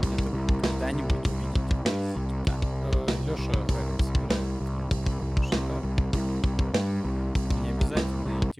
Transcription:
0.03 0.28 C2 medium
0.03 kick medium
0.03 open hi-hat medium
0.18 kick medium
0.33 0.58 C2 medium
0.49 kick medium
0.63 0.88 C2 medium
0.63 snare loud
0.63 open hi-hat medium
0.93 1.18 C2 medium
1.10 kick medium
1.25 1.50 C2 medium
1.25 kick medium
1.25 open hi-hat medium
1.55 1.80 C2 medium
1.55 kick medium
1.71 kick medium
1.85 2.10 G2 loud
1.85 snare loud
1.85 open hi-hat medium
2.16 2.41 C2 medium
2.47 2.96 C2 medium
2.47 kick loud
2.47 open hi-hat medium
2.62 kick medium
2.93 kick medium
3.08 3.33 C2 medium
3.08 snare loud
3.08 open hi-hat medium
3.38 3.63 C2 medium
3.54 kick medium
3.69 3.94 C2 medium
3.69 kick medium
3.69 open hi-hat medium
3.99 4.24 C2 medium
3.99 kick medium
4.15 kick medium
4.30 4.55 C2 medium
4.30 snare loud
4.30 open hi-hat medium
4.60 4.85 C2 medium
4.91 5.16 C2 loud
4.91 kick loud
4.91 open hi-hat medium
5.06 kick medium
5.21 5.46 C2 medium
5.37 kick medium
5.52 5.78 C2 medium
5.52 snare loud
5.52 open hi-hat medium
5.83 6.08 C2 medium
5.98 kick medium
6.13 6.38 C2 medium
6.13 kick medium
6.13 open hi-hat medium
6.43 6.68 C2 medium
6.43 kick medium
6.59 kick medium
6.74 6.99 G2 medium
6.74 snare loud
6.74 open hi-hat medium
7.04 7.29 C2 medium
7.35 7.85 C2 medium
7.35 kick loud
7.35 open hi-hat medium
7.50 kick medium
7.81 kick medium
7.95 8.20 C2 medium
7.95 snare medium
7.95 open hi-hat soft
8.25 8.51 C2 medium
8.42 kick medium

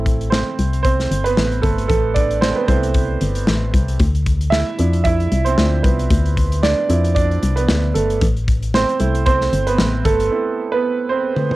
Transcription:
0.00 0.43 A1 loud
0.00 0.15 A3 soft
0.00 0.15 C4 soft
0.00 0.16 E4 soft
0.06 kick medium
0.06 closed hi-hat medium
0.21 closed hi-hat soft
0.30 0.81 C4 medium
0.30 0.81 C5 medium
0.30 snare medium
0.59 1.07 C2 medium
0.59 closed hi-hat medium
0.73 closed hi-hat soft
0.83 1.23 C4 medium
0.83 1.26 C5 medium
0.83 kick medium
0.83 closed hi-hat medium
1.00 snare soft
1.00 closed hi-hat soft
1.11 1.35 G1 medium
1.11 closed hi-hat medium
1.24 1.61 B3 medium
1.24 1.64 B4 medium
1.24 closed hi-hat soft
1.37 1.62 A1 medium
1.37 snare medium
1.52 closed hi-hat soft
1.62 1.88 G1 medium
1.62 1.88 A3 medium
1.62 1.87 A4 medium
1.62 kick medium
1.62 closed hi-hat medium
1.79 closed hi-hat soft
1.88 2.54 A1 medium
1.88 2.14 A3 medium
1.88 2.16 A4 medium
1.88 kick medium
1.88 closed hi-hat medium
2.15 2.41 D4 medium
2.15 2.42 D5 medium
2.15 kick medium
2.15 closed hi-hat medium
2.31 closed hi-hat soft
2.41 2.56 C4 medium
2.41 2.56 C5 medium
2.41 snare medium
2.56 2.68 B3 medium
2.56 2.68 B4 medium
2.68 3.18 C2 medium
2.68 3.04 A3 soft
2.68 3.70 C4 medium
2.68 3.05 E4 medium
2.68 3.70 C5 medium
2.68 kick medium
2.68 closed hi-hat medium
2.84 closed hi-hat soft
2.95 kick medium
2.95 closed hi-hat medium
3.21 3.46 G1 medium
3.21 closed hi-hat medium
3.35 closed hi-hat soft
3.47 3.72 A1 medium
3.47 snare medium
3.74 3.98 C2 medium
3.74 kick medium
3.74 closed hi-hat medium
3.88 closed hi-hat soft
3.99 4.64 D2 loud
3.99 kick medium
3.99 closed hi-hat medium
4.15 closed hi-hat soft
4.26 kick medium
4.26 closed hi-hat medium
4.41 closed hi-hat soft
4.50 4.78 E4 medium
4.50 5.02 E5 medium
4.50 snare medium
4.78 5.28 F2 medium
4.78 5.56 F3 soft
4.78 5.56 D4 soft
4.78 5.05 E4 medium
4.78 closed hi-hat medium
4.93 closed hi-hat soft
5.04 5.44 E4 medium
5.04 5.43 E5 medium
5.04 kick medium
5.04 closed hi-hat medium
5.20 closed hi-hat soft
5.32 5.56 C2 medium
5.32 closed hi-hat medium
5.45 5.82 C4 medium
5.45 5.85 C5 medium
5.45 closed hi-hat soft
5.57 5.83 D2 medium
5.57 5.81 F3 soft
5.57 5.82 D4 soft
5.57 5.82 E4 soft
5.57 snare medium
5.83 6.09 C2 medium
5.83 6.09 B3 soft
5.83 6.08 B4 medium
5.83 kick medium
5.83 closed hi-hat medium
5.99 closed hi-hat soft
6.11 6.75 D2 loud
6.11 kick medium
6.11 closed hi-hat medium
6.26 closed hi-hat soft
6.37 kick medium
6.37 closed hi-hat medium
6.52 closed hi-hat soft
6.63 6.88 D4 medium
6.63 7.13 D5 medium
6.63 snare medium
6.89 7.39 F2 medium
6.89 7.25 F3 soft
6.89 7.15 D4 soft
6.89 7.26 E4 medium
6.89 closed hi-hat medium
7.05 closed hi-hat soft
7.15 7.54 D4 medium
7.15 7.58 D5 medium
7.15 kick medium
7.15 closed hi-hat medium
7.31 closed hi-hat soft
7.43 7.67 C2 medium
7.43 closed hi-hat medium
7.56 7.93 B3 medium
7.56 7.95 B4 medium
7.56 closed hi-hat soft
7.69 7.94 D2 medium
7.69 snare loud
7.94 8.20 G1 medium
7.94 8.20 A3 soft
7.94 8.19 A4 medium
7.94 closed hi-hat medium
8.10 closed hi-hat soft
8.21 8.86 A1 loud
8.21 kick loud
8.21 closed hi-hat medium
8.37 closed hi-hat soft
8.48 kick medium
8.48 closed hi-hat medium
8.63 closed hi-hat soft
8.74 8.98 C4 medium
8.74 9.24 C5 medium
8.74 snare medium
8.89 closed hi-hat soft
8.99 9.49 C2 medium
8.99 9.36 A3 soft
8.99 9.25 C4 soft
8.99 9.36 E4 medium
8.99 closed hi-hat medium
9.15 closed hi-hat soft
9.26 9.65 C4 medium
9.26 9.68 C5 loud
9.26 kick medium
9.26 closed hi-hat medium
9.41 snare soft
9.53 9.77 G1 medium
9.53 closed hi-hat medium
9.67 10.03 B3 medium
9.67 10.06 B4 medium
9.67 closed hi-hat soft
9.78 10.04 A1 medium
9.78 snare medium
10.05 10.30 G1 medium
10.05 10.29 A3 medium
10.05 10.75 A4 medium
10.05 kick medium
10.05 closed hi-hat medium
10.20 closed hi-hat soft
10.31 10.67 A3 soft
10.31 10.68 C4 soft
10.31 10.68 E4 medium
10.72 11.09 B3 medium
10.72 11.08 B4 medium
11.09 11.55 C4 medium
11.09 11.55 C5 medium
11.36 high tom soft
11.51 high tom soft

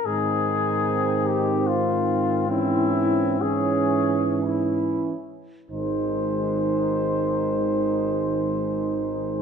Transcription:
0.04 5.13 G#2 soft
0.04 2.46 D#3 soft
0.04 2.46 C4 soft
0.04 1.62 D#4 soft
0.04 1.28 G#4 medium
1.27 1.69 G4 soft
1.67 3.41 C4 soft
1.67 2.50 F4 soft
2.49 3.38 E3 soft
2.49 3.38 C#4 soft
2.49 3.43 E4 medium
3.40 5.14 E3 soft
3.40 5.13 C#4 soft
3.40 4.45 C#4 soft
3.40 4.45 G#4 medium
4.44 5.06 E4 soft
5.71 9.42 G#1 soft
5.71 9.42 D#3 soft
5.71 9.42 G#3 soft
5.71 9.42 D#4 soft
5.71 9.42 C5 soft

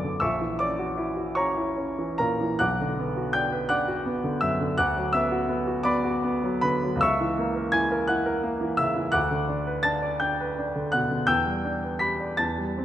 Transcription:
0.00 0.15 B1 medium
0.00 0.14 F#2 soft
0.00 0.04 D3 soft
0.00 0.25 B3 soft
0.00 0.24 D4 soft
0.00 0.25 F#4 medium
0.00 0.24 B4 soft
0.00 0.19 D5 medium
0.00 0.21 E5 medium
0.00 0.24 F#5 medium
0.00 0.21 D6 medium
0.00 0.20 E6 medium
0.00 0.24 F#6 medium
0.04 0.22 D3 soft
0.20 2.56 A#1 medium
0.20 0.57 E5 medium
0.20 0.56 C#6 medium
0.20 0.59 E6 medium
0.41 0.71 E3 soft
0.59 0.90 C#4 soft
0.59 1.32 D5 medium
0.59 1.36 D6 medium
0.79 1.09 F#4 soft
0.98 1.28 E4 medium
1.17 1.48 F#4 soft
1.35 1.69 C#4 soft
1.35 2.15 C#5 medium
1.35 2.15 A#5 medium
1.35 2.19 C#6 medium
1.57 1.90 E4 soft
1.77 2.11 C#4 soft
1.99 2.32 E3 soft
2.18 2.53 A#2 soft
2.18 2.57 A#4 medium
2.18 2.60 A#5 medium
2.41 2.60 E3 soft
2.59 4.74 B1 medium
2.59 3.30 F#5 medium
2.59 3.30 D6 medium
2.59 3.34 F#6 medium
2.81 3.10 D3 soft
2.99 3.28 B3 medium
3.17 3.45 F#4 soft
3.33 3.63 D4 medium
3.33 3.67 G5 medium
3.33 3.69 G6 medium
3.52 3.81 B4 medium
3.69 3.99 D4 medium
3.69 4.38 F#5 medium
3.69 4.38 D6 medium
3.69 4.42 F#6 medium
3.88 4.17 F#4 medium
4.06 4.35 B3 medium
4.24 4.53 D3 soft
4.41 4.71 F#2 soft
4.41 4.75 E5 medium
4.41 4.77 E6 medium
4.61 4.78 D3 soft
4.78 6.98 D2 medium
4.78 5.11 F#5 medium
4.78 5.11 D6 medium
4.78 5.13 F#6 medium
4.96 5.24 F#3 medium
5.13 5.42 B3 medium
5.13 5.81 E5 medium
5.13 5.84 E6 medium
5.32 5.60 F#4 medium
5.49 5.77 B3 medium
5.67 5.96 F#4 medium
5.83 6.15 B3 medium
5.83 6.59 D5 medium
5.83 6.59 B5 medium
5.83 6.62 D6 medium
6.04 6.35 F#4 medium
6.24 6.55 B3 medium
6.43 6.75 F#3 medium
6.61 6.94 D3 medium
6.61 6.99 B4 medium
6.61 7.01 B5 loud
6.83 7.02 F#3 medium
6.96 9.04 C#2 medium
7.01 7.69 E5 medium
7.01 7.69 C#6 medium
7.01 7.73 E6 loud
7.21 7.49 E3 medium
7.39 7.66 A#3 medium
7.56 7.84 A#4 soft
7.72 8.01 E4 medium
7.72 8.06 G#5 medium
7.72 8.08 G#6 loud
7.92 8.19 A#4 medium
8.07 8.36 E4 medium
8.07 8.73 F#5 medium
8.07 8.77 F#6 medium
8.26 8.53 A#4 medium
8.43 8.70 A#3 medium
8.61 8.88 E3 medium
8.77 9.05 C#3 soft
8.77 9.09 E5 medium
8.77 9.11 E6 medium
8.96 9.12 E3 medium
9.12 11.25 D2 medium
9.12 9.80 F#5 medium
9.12 9.80 D6 medium
9.12 9.83 F#6 medium
9.31 9.58 D3 medium
9.48 9.77 D4 medium
9.67 9.95 B4 medium
9.83 10.14 D4 medium
9.83 10.18 A5 medium
9.83 10.20 A6 loud
10.02 10.32 D5 medium
10.20 10.50 D4 medium
10.20 10.89 G5 medium
10.20 10.93 G6 medium
10.40 10.69 B4 medium
10.59 10.87 D4 medium
10.76 11.04 D3 medium
10.92 11.21 B2 soft
10.92 11.26 F#5 medium
10.92 11.28 F#6 medium
11.11 11.28 D3 soft
11.27 12.36 E2 medium
11.27 11.97 G5 medium
11.27 11.97 E6 medium
11.27 12.01 G6 medium
11.46 11.75 G3 soft
11.65 11.94 D4 soft
11.83 12.13 B4 soft
11.99 12.31 G4 soft
11.99 12.36 B5 medium
11.99 12.38 B6 medium
12.20 12.39 D5 soft
12.37 12.84 E2 medium
12.37 12.84 A5 medium
12.37 12.84 A6 medium
12.58 12.84 G3 soft
12.78 12.84 C4 soft

